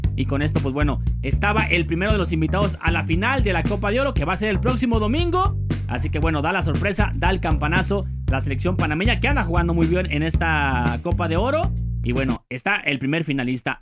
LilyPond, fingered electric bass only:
\new Staff \with { instrumentName = "Fingered electric bass" } { \clef bass \time 4/4 \key g \minor \tempo 4 = 116 g,,8. g,,8 r16 bes,,4 d,4. | ees,8. ees,8 r16 g,4 bes,,4. | c,8. c,8 r16 g,,4 g,,4 f,,8~ | f,,8 r16 f,,8 r16 a,,4 c,4. |
g,,8. g,,8 r16 bes,,4 d,4. | ees,8. ees,8 r16 g,4 bes,,4. | }